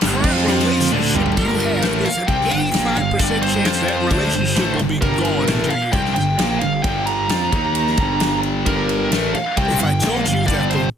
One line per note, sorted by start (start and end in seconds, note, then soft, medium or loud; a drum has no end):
0.01 0.23 G1 medium
0.01 0.23 G2 medium
0.01 0.24 D3 loud
0.01 0.24 G3 loud
0.01 snare loud
0.01 ride loud
0.24 0.88 F2 loud
0.24 0.91 F3 loud
0.24 0.92 C4 loud
0.24 0.92 F4 loud
0.24 kick loud
0.24 crash loud
0.36 snare soft
0.47 snare medium
0.59 snare medium
0.80 high tom medium
0.92 1.13 D2 medium
0.92 1.13 D3 loud
0.92 1.14 A3 loud
0.92 1.15 D4 loud
0.92 mid tom medium
1.14 1.36 G1 loud
1.14 1.35 G2 medium
1.14 1.36 D3 medium
1.14 1.37 G3 medium
1.14 floor tom medium
1.26 floor tom medium
1.37 1.80 G1 medium
1.37 1.82 G2 medium
1.37 1.82 D3 medium
1.37 1.83 G3 medium
1.37 2.08 A#4 medium
1.37 kick loud
1.37 ride medium
1.60 ride medium
1.82 2.05 A1 medium
1.82 2.05 A2 medium
1.82 2.05 E3 medium
1.82 2.06 A3 loud
1.82 snare loud
1.82 ride medium
2.05 2.27 F5 medium
2.05 muted distorted electric guitar stroke medium
2.05 muted overdriven electric guitar stroke medium
2.05 muted picked electric bass stroke soft
2.05 ride medium
2.28 2.50 C2 medium
2.28 2.50 C3 medium
2.28 2.51 G3 medium
2.28 2.51 C4 medium
2.28 2.51 G5 loud
2.28 kick loud
2.28 ride medium
2.41 snare soft
2.50 2.73 G1 medium
2.50 2.69 G2 medium
2.50 2.69 D3 medium
2.50 2.98 G5 loud
2.50 ride medium
2.73 2.95 A#1 medium
2.73 2.96 A#2 medium
2.73 2.96 F3 medium
2.73 2.97 A#3 loud
2.73 snare loud
2.73 ride medium
2.96 3.18 G1 medium
2.96 3.15 G2 medium
2.96 3.15 D3 medium
2.96 3.19 F5 loud
2.96 ride medium
3.19 3.62 G1 medium
3.19 3.64 G2 medium
3.19 3.64 D3 medium
3.19 3.65 G3 medium
3.19 3.42 D5 medium
3.19 kick loud
3.19 ride medium
3.42 4.75 C5 medium
3.42 ride medium
3.64 4.08 F2 medium
3.64 4.10 F3 loud
3.64 4.10 C4 loud
3.64 4.10 F4 loud
3.64 snare loud
3.64 ride medium
3.88 ride medium
4.10 4.32 D2 medium
4.10 4.32 D3 medium
4.10 4.33 A3 medium
4.10 4.33 D4 medium
4.10 kick loud
4.10 ride medium
4.23 snare soft
4.33 4.55 G1 medium
4.33 4.52 G2 medium
4.33 4.52 D3 medium
4.33 ride medium
4.55 4.78 A1 medium
4.55 4.78 A2 medium
4.55 4.78 E3 medium
4.55 4.79 A3 loud
4.55 snare loud
4.55 ride medium
4.79 5.00 G1 medium
4.79 4.97 G2 medium
4.79 4.97 D3 medium
4.79 ride medium
5.02 5.45 G1 medium
5.02 5.47 G2 medium
5.02 5.46 D3 medium
5.02 5.47 G3 medium
5.02 5.66 A#4 medium
5.02 kick loud
5.02 ride medium
5.25 ride medium
5.47 5.69 A1 medium
5.47 5.69 A2 medium
5.47 5.70 E3 medium
5.47 5.70 A3 medium
5.47 snare loud
5.47 ride medium
5.70 5.91 F5 medium
5.70 muted distorted electric guitar stroke medium
5.70 muted overdriven electric guitar stroke medium
5.70 muted picked electric bass stroke soft
5.70 ride medium
5.92 6.14 C2 medium
5.92 6.15 C3 medium
5.92 6.15 G3 medium
5.92 6.15 C4 medium
5.92 6.13 G5 medium
5.92 kick loud
5.92 ride medium
6.05 snare soft
6.14 6.37 G1 medium
6.14 6.34 G2 medium
6.14 6.34 D3 medium
6.14 6.58 G5 loud
6.14 ride medium
6.38 6.60 A#1 medium
6.38 6.61 A#2 medium
6.38 6.61 F3 loud
6.38 6.62 A#3 loud
6.38 snare loud
6.38 ride medium
6.59 6.83 G1 medium
6.59 6.80 G2 soft
6.59 6.80 D3 medium
6.59 6.83 F5 medium
6.59 ride medium
6.83 7.27 G1 medium
6.83 7.29 G2 medium
6.83 7.29 D3 medium
6.83 7.29 G3 medium
6.83 7.05 G5 loud
6.83 kick loud
6.83 ride medium
7.06 8.39 A#5 medium
7.06 ride medium
7.29 7.51 F2 medium
7.29 7.52 F3 medium
7.29 7.52 C4 medium
7.29 7.52 F4 loud
7.29 snare loud
7.29 ride medium
7.52 7.95 D#2 medium
7.52 7.97 D#3 medium
7.52 7.98 A#3 medium
7.52 7.98 D#4 loud
7.52 kick loud
7.52 ride medium
7.75 ride loud
7.87 snare soft
7.97 8.62 G1 medium
7.97 8.64 G2 medium
7.97 8.65 D3 loud
7.97 8.65 G3 medium
7.97 kick loud
7.97 ride medium
8.20 snare loud
8.20 ride medium
8.43 ride medium
8.66 9.09 G1 medium
8.66 9.11 G2 medium
8.66 9.10 D3 medium
8.66 9.11 G3 medium
8.66 9.31 A#4 medium
8.66 kick medium
8.66 ride medium
8.89 ride medium
9.11 9.34 A1 medium
9.11 9.34 A2 medium
9.11 9.34 E3 loud
9.11 9.34 A3 loud
9.11 snare loud
9.11 ride medium
9.34 9.58 F5 medium
9.34 muted distorted electric guitar stroke medium
9.34 muted picked electric bass stroke soft
9.34 muted overdriven electric guitar stroke medium
9.34 ride medium
9.57 9.79 C2 loud
9.57 9.79 C3 medium
9.57 9.80 G3 medium
9.57 9.80 C4 medium
9.57 9.79 G5 medium
9.57 kick loud
9.57 ride medium
9.70 snare soft
9.79 10.01 G1 medium
9.79 9.98 G2 medium
9.79 9.98 D3 medium
9.79 10.27 G5 loud
9.79 ride medium
10.02 10.24 A#1 medium
10.02 10.25 A#2 medium
10.02 10.25 F3 loud
10.02 10.25 A#3 loud
10.02 snare loud
10.02 ride medium
10.24 10.47 G1 medium
10.24 10.44 G2 soft
10.24 10.44 D3 medium
10.24 10.46 F5 medium
10.24 ride medium
10.47 10.90 G1 medium
10.47 10.90 G2 medium
10.47 10.90 D3 medium
10.47 10.90 G3 medium
10.47 10.69 D5 loud
10.47 kick medium
10.47 ride medium
10.70 10.90 C5 medium
10.70 ride medium